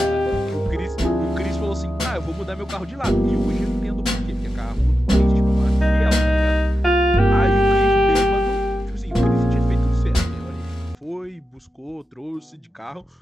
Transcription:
0.00 0.26 D#2 medium
0.00 0.98 D#3 medium
0.00 0.99 A#3 soft
0.00 0.98 C4 soft
0.00 0.99 D#4 soft
0.00 1.00 F4 soft
0.00 0.67 G4 medium
0.00 0.99 G4 medium
0.00 0.46 D#5 soft
0.00 1.00 F5 soft
0.00 1.01 G5 soft
0.26 0.68 C5 soft
0.32 0.63 G2 medium
0.52 0.81 A#4 medium
0.66 0.96 C#2 medium
0.76 1.03 G#4 medium
0.98 2.99 D2 medium
0.98 3.03 F3 soft
0.98 3.04 C4 soft
0.98 brush sweep soft
0.98 snare soft
1.02 3.05 D4 soft
1.02 3.05 E4 soft
1.02 3.06 G#4 medium
2.00 brush sweep soft
2.00 snare soft
2.00 hi-hat pedal medium
2.69 snare soft
3.04 4.71 G1 medium
3.04 5.10 F3 soft
3.04 5.08 A#3 soft
3.04 5.10 B3 soft
3.04 5.10 D#4 soft
3.04 5.10 G4 soft
3.04 brush sweep soft
3.04 snare soft
4.06 brush sweep soft
4.06 snare soft
4.06 hi-hat pedal medium
4.77 5.07 B1 medium
5.08 7.10 C2 medium
5.08 9.15 G3 soft
5.08 7.14 A#3 soft
5.08 7.16 C4 soft
5.08 brush sweep soft
5.08 snare soft
5.12 9.17 D#4 soft
5.12 9.18 G4 medium
5.81 6.78 D#4 medium
6.11 brush sweep soft
6.11 snare medium
6.11 hi-hat pedal medium
6.84 7.20 F4 medium
7.14 9.12 G1 medium
7.14 9.13 A#3 soft
7.14 9.16 C4 soft
7.14 brush sweep soft
7.19 9.09 F4 soft
7.19 8.85 G4 loud
8.15 brush sweep soft
8.15 snare soft
8.15 hi-hat pedal soft
9.11 10.95 A#3 medium
9.11 10.95 F4 medium
9.15 10.11 A#1 medium
9.15 10.95 C4 medium
9.15 brush sweep soft
9.15 snare soft
9.20 10.95 C#4 medium
9.20 10.95 G#4 medium
10.15 10.95 E2 medium
10.15 brush sweep soft
10.15 snare soft
10.15 hi-hat pedal soft

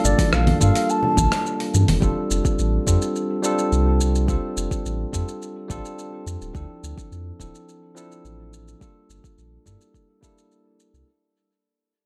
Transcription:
0.00 0.57 G3 medium
0.00 0.57 A#3 medium
0.00 0.57 D4 medium
0.00 0.58 F4 medium
0.00 0.58 A4 medium
0.04 0.14 G1 loud
0.04 0.33 D5 medium
0.04 low conga medium
0.04 shaker medium
0.18 kick loud
0.18 open hi-hat soft
0.18 high conga medium
0.18 shaker soft
0.33 0.53 A#1 medium
0.33 0.59 F5 medium
0.33 cross-stick medium
0.33 shaker soft
0.47 open hi-hat soft
0.47 low conga medium
0.60 0.71 G2 medium
0.60 1.13 G3 medium
0.60 1.14 A#3 medium
0.60 1.14 D4 medium
0.60 1.14 F4 medium
0.60 1.14 A4 medium
0.60 0.92 F5 medium
0.60 kick medium
0.60 shaker medium
0.75 open hi-hat soft
0.75 shaker soft
0.90 1.74 A5 medium
0.90 shaker soft
1.03 high conga medium
1.03 low conga medium
1.17 1.27 A#1 medium
1.17 kick medium
1.17 low conga medium
1.17 shaker medium
1.32 cross-stick medium
1.32 open hi-hat soft
1.32 shaker soft
1.46 shaker soft
1.60 open hi-hat soft
1.74 1.84 G2 medium
1.74 high conga medium
1.74 shaker medium
1.88 1.98 F1 medium
1.88 open hi-hat medium
1.88 low conga medium
1.88 shaker soft
2.01 2.12 F1 medium
2.01 2.83 G3 medium
2.01 2.83 C4 medium
2.01 2.84 D4 medium
2.01 2.84 F4 medium
2.01 2.84 A4 medium
2.01 kick loud
2.01 shaker soft
2.31 2.41 F1 medium
2.31 shaker medium
2.45 kick medium
2.45 shaker soft
2.59 2.79 A1 medium
2.59 shaker soft
2.87 2.97 F2 medium
2.87 3.40 G3 medium
2.87 3.40 C4 medium
2.87 3.41 D4 medium
2.87 3.41 F4 medium
2.87 3.41 A4 medium
2.87 kick medium
2.87 shaker medium
3.02 shaker soft
3.16 shaker soft
3.42 4.25 G3 medium
3.42 4.25 C4 medium
3.42 4.25 D4 medium
3.42 4.26 F4 medium
3.42 4.26 A4 loud
3.42 shaker medium
3.58 shaker soft
3.72 4.36 C2 medium
3.72 shaker soft
4.01 shaker medium
4.15 shaker soft
4.27 5.09 G3 medium
4.27 5.10 C4 medium
4.27 5.10 D4 medium
4.27 5.10 F4 medium
4.27 5.11 A4 medium
4.27 kick loud
4.27 shaker soft
4.57 4.67 F1 loud
4.57 shaker medium
4.71 kick medium
4.71 shaker soft
4.85 5.05 A1 medium
4.85 shaker soft
5.12 5.24 F2 medium
5.12 5.66 G3 medium
5.12 5.66 C4 medium
5.12 5.67 D4 medium
5.12 5.67 F4 medium
5.12 5.67 A4 medium
5.12 kick medium
5.12 shaker medium
5.28 shaker soft
5.42 shaker soft
5.68 5.80 A1 medium
5.68 6.51 G3 medium
5.68 6.51 C4 medium
5.68 6.51 D4 medium
5.68 6.52 F4 medium
5.68 6.52 A4 loud
5.68 kick medium
5.68 shaker medium
5.85 shaker soft
5.99 shaker soft
6.26 6.37 F2 medium
6.26 shaker medium
6.41 6.51 D1 medium
6.41 shaker soft
6.53 6.65 D2 medium
6.53 7.36 F3 medium
6.53 7.36 C4 medium
6.53 7.36 D4 medium
6.53 7.37 E4 medium
6.53 7.37 A4 medium
6.53 kick loud
6.53 shaker soft
6.83 6.93 D2 loud
6.83 shaker medium
6.98 kick medium
6.98 shaker soft
7.12 7.32 F2 medium
7.12 shaker soft
7.39 7.50 D1 medium
7.39 7.93 F3 medium
7.39 7.93 C4 medium
7.39 7.93 D4 medium
7.39 7.93 E4 medium
7.39 7.94 A4 medium
7.39 kick medium
7.39 shaker medium
7.55 shaker soft
7.69 shaker soft
7.95 8.77 F3 medium
7.95 8.77 C4 medium
7.95 8.78 D4 medium
7.95 8.78 E4 medium
7.95 8.79 A4 medium
7.95 shaker medium
8.12 shaker soft
8.25 8.75 A1 medium
8.25 shaker soft
8.53 shaker medium
8.68 shaker soft
8.80 9.62 G3 medium
8.80 9.62 A#3 medium
8.80 9.63 D4 medium
8.80 9.63 F4 medium
8.80 9.64 A4 medium
8.80 kick loud
8.80 shaker soft
9.10 9.20 G1 loud
9.10 shaker medium
9.24 kick medium
9.24 shaker soft
9.38 9.58 A#1 medium
9.38 shaker soft
9.66 9.76 G2 medium
9.66 10.19 G3 medium
9.66 10.19 A#3 medium
9.66 10.19 D4 medium
9.66 10.20 E4 medium
9.66 10.20 A4 medium
9.66 kick medium
9.66 shaker medium
9.81 shaker soft
9.94 kick medium
9.94 shaker soft
10.21 11.04 G3 medium
10.21 11.04 A#3 medium
10.21 11.04 D4 medium
10.21 11.05 E4 medium
10.21 11.05 A4 medium
10.21 kick medium
10.21 shaker medium
10.38 shaker soft
10.52 shaker soft
10.80 shaker medium
10.94 11.04 C2 medium
10.94 shaker soft

